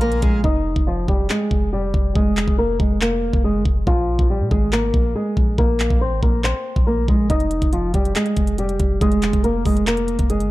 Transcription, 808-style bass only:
0.00 0.21 A#1 loud
0.23 0.43 A#1 loud
0.44 0.75 F1 loud
0.76 1.07 F1 loud
1.08 1.29 F1 loud
1.51 1.92 F1 loud
1.94 2.15 F1 loud
2.15 2.46 F1 loud
2.48 2.78 F1 loud
2.80 3.31 F1 loud
3.33 3.56 F1 loud
3.55 3.65 G1 loud
3.65 3.86 F1 loud
3.87 4.18 A#1 loud
4.19 4.42 A#1 loud
4.40 4.51 A#2 loud
4.51 4.92 G#1 loud
4.94 5.15 A#1 loud
5.37 5.57 A#1 loud
5.58 5.89 A#1 loud
5.90 6.14 A#1 loud
6.12 6.22 G#1 loud
6.23 6.54 A#1 loud
6.76 7.07 A#1 loud
7.08 7.29 A#1 loud
7.30 7.61 F1 loud
7.62 7.93 F1 loud
7.94 8.15 F1 loud
8.37 8.78 F1 loud
8.80 9.00 F1 loud
9.01 9.32 F1 loud
9.33 9.64 F1 loud
9.66 10.17 F1 loud
10.19 10.42 F1 loud
10.41 10.51 G1 loud

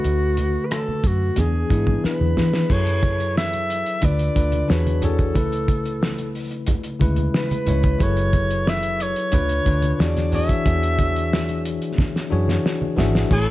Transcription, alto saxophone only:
0.00 0.67 F#4 medium
0.66 0.75 B4 medium
0.73 1.09 A4 medium
1.07 1.42 F#4 medium
1.40 2.05 G#4 medium
2.06 2.74 B4 medium
2.72 3.37 C#5 medium
3.38 4.06 E5 loud
4.05 4.73 D5 medium
4.71 5.03 B4 medium
5.05 6.32 A4 medium
7.37 8.04 B4 medium
8.03 8.71 C#5 loud
8.69 9.04 E5 loud
9.02 9.95 C#5 loud
9.95 10.03 C#5 medium
10.01 10.37 D5 medium
10.35 11.66 E5 loud
13.33 13.51 A4 loud

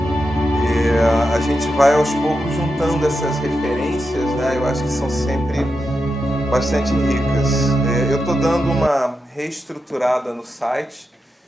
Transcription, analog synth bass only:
0.01 0.22 D3 medium
0.36 0.56 D3 soft
0.70 0.91 D3 medium
1.04 1.25 D4 soft
1.39 1.60 D3 medium
1.74 1.94 D3 soft
2.08 2.29 D3 soft
2.43 2.63 D3 soft
2.77 2.98 D3 medium
3.12 3.32 D3 soft
3.46 3.66 D3 soft
3.80 4.01 D4 soft
4.15 4.36 D3 medium
4.49 4.70 D3 soft
4.84 5.05 D3 soft
5.19 5.39 D3 soft
5.53 5.74 C#3 medium
5.88 6.08 C#3 soft
6.22 6.43 C#3 medium
6.57 6.77 C#4 soft
6.91 7.12 C#3 medium
7.26 7.47 C#3 soft
7.60 7.81 C#3 soft
7.94 8.15 C#3 soft
8.29 8.49 C#3 medium
8.63 8.84 C#3 soft

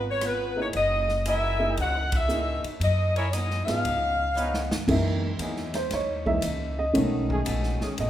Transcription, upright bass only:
0.00 0.70 G#1 medium
0.74 1.73 F#1 medium
1.78 2.61 C#2 medium
2.64 muted upright bass stroke soft
2.80 3.63 F#2 medium
3.68 3.84 G#2 medium
3.85 4.68 C#2 medium
4.71 4.87 G2 medium
4.88 5.39 F#2 medium
5.39 5.90 E2 medium
5.93 6.43 D#2 medium
6.44 6.94 C#2 medium
6.97 7.46 B1 medium
7.48 7.80 A#1 medium
7.82 muted upright bass stroke soft
7.99 8.09 A1 medium

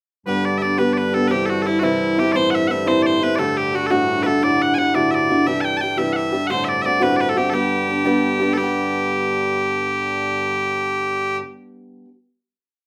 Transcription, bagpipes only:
0.27 0.45 B4 medium
0.45 0.58 D5 medium
0.58 0.62 E5 medium
0.62 0.78 D5 medium
0.78 0.93 B4 medium
0.93 0.97 D5 medium
0.97 1.14 B4 medium
1.14 1.28 A4 medium
1.28 1.46 G4 medium
1.28 1.31 B4 medium
1.46 1.62 F#4 medium
1.46 1.50 A4 medium
1.62 1.66 A4 medium
1.66 1.79 E4 medium
1.79 1.84 F#4 medium
1.84 2.19 E4 medium
2.19 2.32 G4 medium
2.32 2.50 C5 loud
2.32 2.36 D5 loud
2.50 2.55 F#5 medium
2.55 2.67 E5 medium
2.67 2.88 E5 medium
2.67 2.71 F#5 medium
2.88 3.02 C5 medium
3.02 3.23 C5 medium
3.02 3.06 D5 medium
3.23 3.35 B4 medium
3.35 3.57 A4 medium
3.35 3.39 D5 medium
3.57 3.75 G4 medium
3.75 3.86 F#4 medium
3.86 3.91 A4 medium
3.91 4.23 F#4 medium
4.23 4.43 A4 medium
4.23 4.27 B4 medium
4.43 4.62 D5 medium
4.62 4.74 F#5 medium
4.74 4.78 G#5 medium
4.78 4.95 F#5 medium
4.95 5.11 D5 medium
5.11 5.47 D5 medium
5.11 5.15 E5 medium
5.47 5.61 E5 medium
5.61 5.77 G5 medium
5.61 5.64 A5 medium
5.77 5.98 G5 medium
5.77 5.81 A5 medium
5.98 6.13 E5 medium
6.13 6.47 E5 medium
6.13 6.16 F#5 medium
6.47 6.65 C5 medium
6.47 6.50 F#5 medium
6.65 6.69 E5 medium
6.69 6.82 D5 medium
6.82 7.02 D5 loud
6.82 6.86 E5 loud
7.02 7.16 B4 medium
7.16 7.20 D5 medium
7.20 7.29 B4 medium
7.29 7.38 A4 medium
7.38 7.50 G4 medium
7.50 8.53 G4 medium
7.50 7.54 A4 medium
8.53 8.58 A4 medium
8.58 11.39 G4 medium

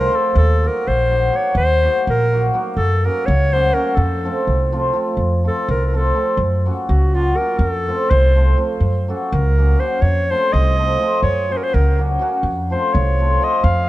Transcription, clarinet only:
0.00 0.17 A#4 loud
0.15 0.36 A4 medium
0.37 0.69 A4 medium
0.67 0.89 A#4 medium
0.88 1.37 C5 medium
1.36 1.56 C#5 medium
1.57 2.04 C5 loud
2.10 2.50 A#4 medium
2.77 3.07 A4 medium
3.05 3.27 A#4 medium
3.26 3.54 C#5 loud
3.53 3.75 C5 loud
3.74 3.97 A#4 medium
3.95 4.74 A4 medium
5.47 5.68 A4 medium
5.71 5.86 A#4 medium
5.86 5.98 A#4 medium
5.97 6.39 A4 medium
6.89 7.16 F#4 medium
7.14 7.38 F4 medium
7.37 7.58 A#4 medium
7.58 7.69 A#4 medium
7.69 8.12 A4 medium
8.10 8.58 C5 medium
9.09 9.35 A4 medium
9.33 9.81 A#4 medium
9.80 10.03 C5 medium
10.01 10.32 C#5 medium
10.30 10.54 C5 medium
10.53 11.22 D#5 loud
11.23 11.54 C#5 medium
11.52 11.58 C5 medium
11.57 11.65 A#4 medium
11.63 11.75 C5 medium
11.74 12.00 A#4 medium
12.72 12.95 C5 medium
12.93 13.45 C#5 medium
13.44 13.65 D#5 medium
13.64 13.88 F5 medium

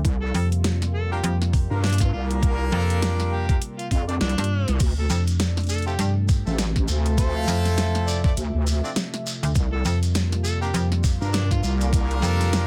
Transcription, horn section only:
1.11 1.18 A#3 medium
1.11 1.18 D4 medium
1.11 1.18 F4 medium
1.11 1.18 G4 medium
1.11 1.18 A#4 loud
1.71 1.82 A#3 medium
1.71 1.82 D4 medium
1.71 1.82 F4 medium
1.71 1.82 G4 medium
1.71 1.82 A#4 medium
2.13 3.45 A#3 loud
2.13 3.45 D4 loud
2.13 3.45 F4 loud
2.13 3.45 G4 loud
2.13 3.45 A#4 loud
3.49 3.56 A#3 medium
3.49 3.56 D4 loud
3.49 3.56 F4 medium
3.49 3.56 G4 medium
3.49 3.56 A#4 loud
4.09 4.16 D4 medium
4.09 4.16 F4 medium
4.09 4.16 G4 medium
4.09 4.16 D5 loud
5.87 5.94 A3 medium
5.87 5.94 C4 medium
5.87 5.94 E4 medium
5.87 5.94 F4 medium
5.87 5.94 A4 loud
6.46 6.57 A3 medium
6.46 6.57 C4 medium
6.46 6.58 E4 medium
6.46 6.57 F4 medium
6.46 6.57 A4 medium
6.88 8.20 A3 loud
6.88 8.20 C4 loud
6.88 8.20 E4 loud
6.88 8.20 F4 loud
6.88 8.20 A4 loud
8.24 8.31 A3 loud
8.24 8.31 C4 medium
8.24 8.31 E4 medium
8.24 8.31 F4 medium
8.24 8.31 A4 loud
8.84 8.91 C4 medium
8.84 8.91 D4 medium
8.84 8.91 E4 medium
8.84 8.91 F4 medium
8.84 8.91 D5 loud
10.62 10.69 A#3 medium
10.62 10.69 D4 medium
10.62 10.69 F4 medium
10.62 10.69 G4 medium
10.62 10.69 A#4 loud
11.21 11.33 A#3 medium
11.21 11.33 D4 medium
11.21 11.33 F4 medium
11.21 11.33 G4 medium
11.21 11.33 A#4 medium
11.63 12.67 A#3 loud
11.63 12.67 D4 loud
11.63 12.67 F4 loud
11.63 12.67 G4 loud
11.63 12.67 A#4 loud

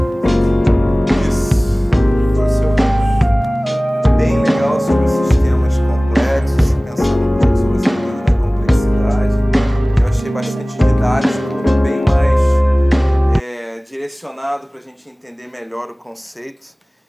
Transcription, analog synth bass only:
0.25 0.59 F#1 loud
0.67 1.02 F#1 medium
1.10 1.44 F1 medium
1.52 1.86 G1 loud
1.93 3.40 G#1 loud
4.06 4.40 A#1 medium
4.90 5.09 C#2 loud
5.31 6.78 C#2 loud
7.01 7.35 F#1 loud
7.44 7.78 F#1 medium
8.28 8.62 G1 medium
8.70 10.16 G#1 loud
10.82 11.16 A#1 medium
11.66 11.85 C#2 loud
12.07 13.40 C#2 loud

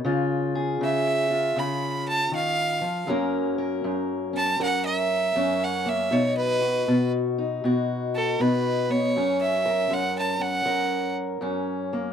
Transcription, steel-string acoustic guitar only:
0.05 0.80 C#3 medium
0.05 1.29 F4 medium
0.55 1.57 G#4 medium
0.81 1.55 C#3 medium
1.30 3.05 F4 medium
1.56 2.31 C#3 medium
2.31 2.82 D#3 medium
2.81 3.07 F3 medium
3.07 3.83 F#2 medium
3.07 6.58 F#3 medium
3.07 5.84 A#3 medium
3.07 4.32 C#4 medium
3.07 3.57 A#4 medium
3.58 4.59 A#4 medium
3.84 4.58 F#2 medium
4.33 5.35 C#4 soft
4.59 5.34 F#2 medium
4.59 6.08 A#4 medium
5.36 6.11 F#2 medium
5.36 6.12 C#4 medium
5.86 6.09 A#3 medium
6.11 6.87 B2 medium
6.11 7.37 D#4 medium
6.61 7.65 F#4 medium
6.88 7.63 B2 medium
7.38 8.40 D#4 medium
7.64 8.39 B2 medium
7.64 9.65 F#4 medium
8.40 9.15 B2 medium
8.40 9.12 D#4 medium
8.90 9.12 B3 medium
9.16 9.90 F#2 medium
9.16 10.38 C#4 medium
9.66 10.65 A#4 medium
9.91 10.65 F#2 medium
10.39 11.41 C#4 soft
10.65 11.40 F#2 medium
10.65 12.12 A#4 medium
11.41 12.12 F#2 medium
11.41 12.12 C#4 medium
11.93 12.12 A#3 medium

